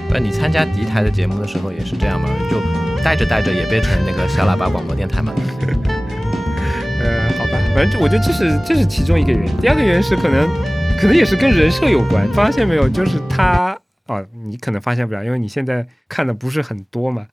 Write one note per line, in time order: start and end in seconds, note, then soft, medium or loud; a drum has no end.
0.00 1.50 G4 medium
0.08 0.21 A1 medium
0.08 0.96 G3 medium
0.08 0.97 A#3 medium
0.08 0.97 C#4 medium
0.08 0.97 G4 medium
0.08 kick medium
0.08 ride medium
0.33 0.44 A1 medium
0.33 hi-hat pedal medium
0.33 ride medium
0.47 0.56 E2 medium
0.47 snare soft
0.59 snare loud
0.59 ride medium
0.70 0.80 G2 medium
0.81 1.01 A2 medium
0.81 hi-hat pedal medium
0.81 ride medium
0.96 ride medium
1.06 1.26 G1 medium
1.06 kick medium
1.06 ride medium
1.20 snare soft
1.29 1.95 G3 medium
1.29 1.95 A#3 medium
1.29 1.96 C#4 medium
1.29 1.96 G4 medium
1.29 hi-hat pedal medium
1.29 ride medium
1.44 ride medium
1.55 snare medium
1.55 ride medium
1.78 1.89 A#1 medium
1.78 snare soft
1.78 hi-hat pedal medium
1.93 snare medium
2.01 2.33 C2 medium
2.01 2.67 D3 medium
2.01 2.67 G3 medium
2.01 2.67 C4 medium
2.01 2.67 E4 medium
2.01 2.24 A4 medium
2.01 kick loud
2.01 ride medium
2.26 2.99 A#4 medium
2.26 hi-hat pedal medium
2.26 ride medium
2.39 2.48 A#1 medium
2.39 ride medium
2.50 muted fretless electric bass stroke soft
2.50 snare loud
2.50 ride medium
2.63 2.89 E2 medium
2.63 high conga medium
2.74 3.28 D3 medium
2.74 3.28 G3 medium
2.74 3.29 C4 medium
2.74 3.29 G4 medium
2.74 hi-hat pedal medium
2.74 ride medium
2.74 high conga medium
2.74 low conga medium
2.87 3.11 C2 medium
2.87 ride medium
2.97 3.97 D5 loud
2.97 ride medium
3.11 3.31 E2 medium
3.21 kick medium
3.21 hi-hat pedal medium
3.21 ride medium
3.21 high conga medium
3.34 3.44 A#1 medium
3.34 3.88 D3 medium
3.34 3.88 G3 medium
3.34 3.88 C4 medium
3.34 3.89 G4 medium
3.45 snare loud
3.45 ride medium
3.59 3.68 A#1 medium
3.70 hi-hat pedal medium
3.70 ride medium
3.70 low conga medium
3.83 4.03 C2 medium
3.83 kick medium
3.83 snare soft
3.83 ride medium
3.83 high conga medium
3.93 4.59 D3 medium
3.93 4.59 G3 medium
3.93 4.59 C4 medium
3.93 4.60 E4 medium
3.93 4.18 C5 medium
3.93 kick loud
3.93 ride medium
4.17 4.41 C2 medium
4.17 4.86 A#4 medium
4.17 hi-hat pedal medium
4.17 ride medium
4.30 ride medium
4.41 4.52 G2 medium
4.41 snare loud
4.41 ride medium
4.55 high conga medium
4.64 4.76 C2 medium
4.64 5.20 D3 medium
4.64 5.20 G3 medium
4.64 5.20 C4 medium
4.64 5.21 G4 medium
4.64 hi-hat pedal medium
4.64 ride medium
4.64 high conga medium
4.79 ride medium
4.89 5.00 C2 medium
4.89 ride medium
5.13 5.24 A2 medium
5.13 kick medium
5.13 hi-hat pedal medium
5.13 ride medium
5.13 high conga medium
5.26 5.80 D3 medium
5.26 5.80 G3 medium
5.26 5.80 C4 medium
5.26 5.81 E4 medium
5.26 ride medium
5.36 5.48 C3 medium
5.36 snare loud
5.36 ride medium
5.60 5.72 C3 medium
5.60 hi-hat pedal medium
5.60 ride medium
5.60 low conga medium
5.74 kick medium
5.74 high conga medium
5.85 6.16 A#1 loud
5.85 6.51 D3 medium
5.85 6.51 G3 medium
5.85 6.51 C4 medium
5.85 6.51 E4 medium
5.85 5.99 A4 medium
5.85 kick loud
5.85 ride medium
6.09 6.84 A#4 medium
6.09 hi-hat pedal medium
6.09 ride medium
6.22 6.31 A1 medium
6.22 ride medium
6.33 snare loud
6.33 ride medium
6.46 6.70 D2 medium
6.46 high conga medium
6.56 7.11 D3 medium
6.56 7.12 G3 medium
6.56 7.12 C4 medium
6.56 7.12 G4 medium
6.56 hi-hat pedal medium
6.56 ride medium
6.56 high conga medium
6.56 low conga medium
6.70 6.94 A#1 medium
6.70 ride medium
6.80 7.76 D5 loud
6.80 ride medium
6.94 7.14 D2 medium
7.05 kick medium
7.05 hi-hat pedal medium
7.05 ride medium
7.05 high conga medium
7.17 7.28 A1 medium
7.17 7.53 D3 medium
7.17 7.53 G3 medium
7.17 7.53 C4 medium
7.17 7.53 G4 medium
7.17 snare soft
7.29 snare loud
7.29 ride medium
7.43 7.52 D2 medium
7.52 7.93 G1 medium
7.52 8.40 B2 medium
7.52 8.40 E3 medium
7.52 8.40 A3 medium
7.52 8.41 D4 loud
7.52 snare soft
7.52 hi-hat pedal medium
7.52 ride medium
7.52 low conga medium
7.65 kick medium
7.65 ride medium
7.65 high conga medium
7.77 8.02 D5 loud
7.77 kick loud
7.77 ride medium
8.01 8.26 G1 medium
8.01 8.73 F5 medium
8.01 hi-hat pedal medium
8.01 ride medium
8.01 low conga medium
8.15 ride medium
8.24 8.35 D2 medium
8.24 snare loud
8.24 ride medium
8.39 high conga medium
8.49 8.60 G1 medium
8.49 9.04 B2 medium
8.49 9.04 E3 medium
8.49 9.04 A3 medium
8.49 9.05 D4 medium
8.49 hi-hat pedal medium
8.49 ride medium
8.49 low conga medium
8.63 ride medium
8.74 8.85 G1 medium
8.74 ride medium
8.98 9.19 F2 medium
8.98 9.20 D5 medium
8.98 kick medium
8.98 hi-hat pedal medium
8.98 ride medium
8.98 high conga medium
9.10 9.64 B2 medium
9.10 9.65 A3 medium
9.10 9.64 E4 medium
9.10 9.65 F4 medium
9.10 kick medium
9.10 ride medium
9.22 9.43 E2 medium
9.22 9.44 F5 medium
9.22 kick medium
9.34 kick medium
9.34 high conga medium
9.46 9.70 D2 medium
9.46 9.69 G5 medium
9.46 snare medium
9.46 hi-hat pedal medium
9.46 low conga medium
9.59 floor tom medium
9.59 high conga medium
9.69 10.00 C2 medium
9.69 10.35 D3 medium
9.69 10.35 G3 medium
9.69 10.36 C4 medium
9.69 10.36 E4 medium
9.69 9.94 A4 medium
9.69 kick loud
9.69 ride medium
9.92 10.65 A#4 medium
9.92 hi-hat pedal medium
9.92 ride medium
10.06 10.17 A#1 medium
10.06 ride medium
10.17 muted fretless electric bass stroke soft
10.17 snare loud
10.17 ride medium
10.31 10.55 E2 medium
10.31 high conga medium
10.41 10.96 D3 medium
10.41 10.96 G3 medium
10.41 10.97 C4 medium
10.41 10.97 G4 medium
10.41 hi-hat pedal medium
10.41 ride medium
10.41 high conga medium
10.41 low conga medium
10.55 10.79 C2 medium
10.55 ride medium
10.64 11.61 D5 loud
10.64 ride medium
10.79 10.98 E2 medium
10.90 kick medium
10.90 hi-hat pedal medium
10.90 ride medium
10.90 high conga medium
11.02 11.11 A#1 medium
11.02 11.56 D3 medium
11.02 11.57 G3 medium
11.02 11.57 C4 medium
11.02 11.57 G4 medium
11.14 snare loud
11.14 ride medium
11.27 11.36 A#1 medium
11.38 snare soft
11.38 hi-hat pedal medium
11.38 ride medium
11.38 low conga medium
11.50 11.71 C2 medium
11.50 kick medium
11.50 ride medium
11.50 high conga medium
11.60 12.27 D3 medium
11.60 12.27 G3 medium
11.60 12.28 C4 medium
11.60 12.28 G4 medium
11.60 11.87 C5 loud
11.60 kick loud
11.60 ride medium
11.85 12.11 C2 medium
11.85 12.25 A#4 medium
11.85 hi-hat pedal medium
11.85 ride medium
11.99 ride medium
12.10 12.20 G2 medium
12.10 snare loud
12.10 ride medium
12.23 12.33 C5 medium
12.23 high conga medium
12.32 12.44 C2 medium
12.32 12.88 D3 medium
12.32 12.89 G3 medium
12.32 12.89 C4 medium
12.32 12.43 A#4 medium
12.32 hi-hat pedal medium
12.32 ride medium
12.32 high conga medium
12.32 low conga medium
12.36 12.89 E4 medium
12.41 12.53 A4 medium
12.47 12.59 A#4 medium
12.47 ride medium
12.57 12.68 C2 medium
12.57 ride medium
12.82 12.93 A2 medium
12.82 kick medium
12.82 snare soft
12.82 hi-hat pedal medium
12.82 ride medium
12.82 high conga medium
12.94 13.48 D3 medium
12.94 13.48 G3 medium
12.94 13.49 C4 medium
12.94 13.49 G4 loud
12.94 snare soft
12.94 ride medium
13.05 13.16 C3 medium
13.05 snare loud
13.05 ride medium
13.30 13.41 C3 medium
13.30 snare soft
13.30 hi-hat pedal medium
13.30 ride medium
13.30 low conga medium
13.43 muted fretless electric bass stroke soft
13.43 kick medium
13.43 high conga medium
13.53 13.61 A#1 loud
13.53 13.61 D3 medium
13.53 13.61 G3 medium
13.53 13.61 C4 medium
13.53 13.61 E4 medium
13.53 13.61 G4 medium
13.53 kick loud
13.53 ride medium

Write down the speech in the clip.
那你参加敌台的节目的时候也是这样吗？就带着带着也变成那个小喇叭广播电台嘛？呃，好吧，反正这我觉得这是这是其中一个原因。第二个原因是可能。可能也是跟人设有关，发现没有？就是他啊，你可能发现不了，因为你现在看的不是很多嘛。